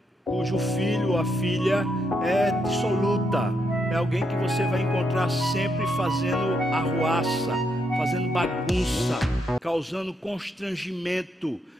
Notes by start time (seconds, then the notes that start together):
0.27 B2 F#3 C#4 D#4 F#4 B4 F#5
0.53 C#4 D#4 F#4 B4
0.66 F#5
0.93 B5
1.19 B5
1.59 C#6
1.85 B5
2.11 B2 G#3 B3 E4 F#4 G#4 C#6
2.38 F#5
2.64 B3 E4 F#4 G#4
2.77 F#5
3.03 B5
3.30 B5
3.69 E5
4.21 B2 E3 C#4 D#4 E4 G#4 D#5
4.48 G#5
4.74 B2 C#4 D#4 E4 G#4
4.88 G#5
5.14 C#6
5.40 B5
5.80 C#6
6.06 B5
6.32 B2 A#3 C#4 D#4 F#4 A#4 C#6
6.59 F#5
6.85 B2 C#4 D#4 F#4 A#4
6.98 F#5
7.24 A#5
7.51 A#5
7.90 F#5
8.43 B2 C#4 D#4 F#4 A#4
8.69 B1 C#4 D#4 F#4 B4, kick, crash
8.95 B2
9.22 B1, kick, snare, clap
9.48 B2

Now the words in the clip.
cujo filho ou a filha é dissoluta, é alguém que você vai encontrar sempre fazendo arruaça, fazendo bagunça, causando constrangimento,